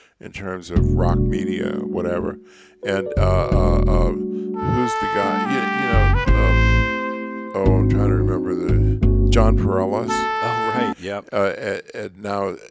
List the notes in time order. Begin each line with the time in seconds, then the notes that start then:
0.75 E1 G3 A3 D4 F#4
1.09 G3 A3 D4 F#4
2.83 F#4 B4
3.06 A4 D5
3.17 F#1 G4 C#5
3.41 F#4 B4
3.51 E1 F#3 A3 D4 F#4
3.58 G3
4.56 A4
5.23 G3 A3 D4 F#5
5.46 G4
5.93 F#1
6.14 B4
6.26 A1 A3 C4 E4 G4 C5
7.64 G#1 C4 D4 D#4 F#4
7.99 C4 D4 D#4 F#4
8.68 G#1
9.01 G1 A3 B3 C#4 F#4
10.09 A4
10.74 A3 B3 C#4 F#5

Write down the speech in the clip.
in terms of rock media, whatever. And uh, uh, uh, who's the guy? You, you know, um, oh, I'm trying to remember the Jon Pareles. oh right yep Uh, at, at now